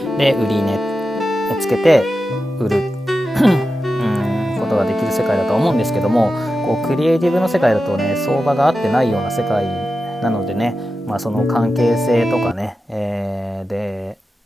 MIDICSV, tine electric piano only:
0, 0, Header, 1, 2, 480
1, 0, Start_track
1, 0, Key_signature, 2, "minor"
1, 0, Tempo, 754717
1, 18, Time_signature, 6, 3, 24, 8
1, 7958, End_track
2, 0, Start_track
2, 0, Title_t, "Tine electric piano"
2, 0, Program_c, 0, 4
2, 0, Control_c, 0, 64, 127
2, 13, Note_on_c, 0, 50, 67
2, 20, Note_on_c, 0, 62, 58
2, 23, Note_on_c, 0, 64, 63
2, 26, Control_c, 0, 64, 0
2, 30, Note_on_c, 0, 65, 67
2, 33, Note_on_c, 0, 72, 77
2, 144, Control_c, 0, 64, 127
2, 575, Note_off_c, 0, 50, 0
2, 579, Note_off_c, 0, 62, 0
2, 580, Note_off_c, 0, 64, 0
2, 583, Note_off_c, 0, 65, 0
2, 585, Note_off_c, 0, 72, 0
2, 734, Note_on_c, 0, 55, 55
2, 740, Note_on_c, 0, 62, 51
2, 745, Note_on_c, 0, 65, 54
2, 746, Control_c, 0, 64, 0
2, 751, Note_on_c, 0, 69, 51
2, 755, Note_on_c, 0, 71, 64
2, 846, Control_c, 0, 64, 127
2, 1295, Note_off_c, 0, 55, 0
2, 1298, Note_off_c, 0, 62, 0
2, 1301, Note_off_c, 0, 65, 0
2, 1304, Note_off_c, 0, 69, 0
2, 1306, Note_off_c, 0, 71, 0
2, 1456, Note_on_c, 0, 48, 68
2, 1460, Note_on_c, 0, 60, 59
2, 1467, Control_c, 0, 64, 0
2, 1467, Note_on_c, 0, 63, 52
2, 1470, Note_on_c, 0, 71, 63
2, 1478, Note_on_c, 0, 74, 75
2, 1504, Note_off_c, 0, 63, 0
2, 1509, Note_on_c, 0, 64, 63
2, 1593, Control_c, 0, 64, 127
2, 2017, Note_off_c, 0, 48, 0
2, 2018, Note_off_c, 0, 60, 0
2, 2023, Note_off_c, 0, 71, 0
2, 2028, Note_off_c, 0, 74, 0
2, 2043, Note_off_c, 0, 64, 0
2, 2177, Note_on_c, 0, 48, 58
2, 2185, Note_on_c, 0, 60, 51
2, 2186, Note_on_c, 0, 64, 51
2, 2195, Note_on_c, 0, 71, 53
2, 2197, Note_on_c, 0, 75, 49
2, 2229, Note_off_c, 0, 75, 0
2, 2239, Note_on_c, 0, 76, 64
2, 2737, Note_off_c, 0, 48, 0
2, 2741, Note_off_c, 0, 60, 0
2, 2742, Note_off_c, 0, 64, 0
2, 2746, Note_off_c, 0, 71, 0
2, 2768, Note_off_c, 0, 76, 0
2, 2897, Note_on_c, 0, 54, 67
2, 2899, Note_on_c, 0, 60, 60
2, 2906, Note_on_c, 0, 64, 66
2, 2907, Control_c, 0, 64, 0
2, 2911, Note_on_c, 0, 69, 66
2, 2917, Note_on_c, 0, 78, 74
2, 3029, Control_c, 0, 64, 127
2, 3457, Note_off_c, 0, 54, 0
2, 3458, Note_off_c, 0, 60, 0
2, 3461, Note_off_c, 0, 64, 0
2, 3464, Note_off_c, 0, 69, 0
2, 3467, Note_off_c, 0, 78, 0
2, 3616, Note_on_c, 0, 47, 53
2, 3621, Note_on_c, 0, 59, 58
2, 3622, Note_on_c, 0, 51, 50
2, 3627, Control_c, 0, 64, 0
2, 3628, Note_on_c, 0, 67, 49
2, 3630, Note_on_c, 0, 69, 57
2, 3632, Note_on_c, 0, 74, 61
2, 3718, Control_c, 0, 64, 127
2, 4176, Note_off_c, 0, 47, 0
2, 4179, Note_off_c, 0, 51, 0
2, 4179, Note_off_c, 0, 59, 0
2, 4182, Note_off_c, 0, 67, 0
2, 4183, Note_off_c, 0, 69, 0
2, 4184, Note_off_c, 0, 74, 0
2, 4337, Note_on_c, 0, 52, 69
2, 4342, Note_on_c, 0, 59, 66
2, 4347, Control_c, 0, 64, 0
2, 4350, Note_on_c, 0, 66, 65
2, 4355, Note_on_c, 0, 67, 63
2, 4358, Note_on_c, 0, 74, 78
2, 4437, Control_c, 0, 64, 127
2, 4897, Note_off_c, 0, 52, 0
2, 4900, Note_off_c, 0, 59, 0
2, 4903, Note_off_c, 0, 66, 0
2, 4906, Note_off_c, 0, 67, 0
2, 4907, Note_off_c, 0, 74, 0
2, 5056, Note_on_c, 0, 52, 57
2, 5061, Note_on_c, 0, 59, 53
2, 5069, Note_on_c, 0, 66, 50
2, 5071, Note_on_c, 0, 67, 54
2, 5079, Note_on_c, 0, 74, 65
2, 5616, Note_off_c, 0, 52, 0
2, 5619, Note_off_c, 0, 59, 0
2, 5623, Note_off_c, 0, 66, 0
2, 5624, Note_off_c, 0, 67, 0
2, 5628, Note_off_c, 0, 74, 0
2, 5772, Note_on_c, 0, 54, 69
2, 5781, Note_on_c, 0, 49, 68
2, 5784, Note_on_c, 0, 64, 58
2, 5785, Note_on_c, 0, 70, 65
2, 5787, Control_c, 0, 64, 0
2, 5794, Note_on_c, 0, 73, 62
2, 5827, Note_off_c, 0, 73, 0
2, 5835, Note_on_c, 0, 74, 81
2, 5913, Control_c, 0, 64, 127
2, 6334, Note_off_c, 0, 54, 0
2, 6339, Note_off_c, 0, 49, 0
2, 6340, Note_off_c, 0, 64, 0
2, 6341, Note_off_c, 0, 70, 0
2, 6366, Note_off_c, 0, 74, 0
2, 6492, Note_on_c, 0, 54, 70
2, 6500, Note_on_c, 0, 61, 61
2, 6503, Note_on_c, 0, 64, 64
2, 6507, Note_on_c, 0, 70, 58
2, 6510, Note_on_c, 0, 76, 78
2, 7055, Note_off_c, 0, 54, 0
2, 7059, Note_off_c, 0, 61, 0
2, 7060, Note_off_c, 0, 64, 0
2, 7062, Note_off_c, 0, 70, 0
2, 7063, Note_off_c, 0, 76, 0
2, 7214, Note_on_c, 0, 47, 89
2, 7223, Note_on_c, 0, 59, 82
2, 7226, Control_c, 0, 64, 0
2, 7226, Note_on_c, 0, 61, 62
2, 7234, Note_on_c, 0, 69, 85
2, 7237, Note_on_c, 0, 73, 96
2, 7263, Note_off_c, 0, 61, 0
2, 7269, Note_on_c, 0, 62, 79
2, 7346, Control_c, 0, 64, 127
2, 7775, Note_off_c, 0, 47, 0
2, 7780, Note_off_c, 0, 59, 0
2, 7785, Note_off_c, 0, 69, 0
2, 7787, Note_off_c, 0, 73, 0
2, 7803, Note_off_c, 0, 62, 0
2, 7958, End_track
0, 0, End_of_file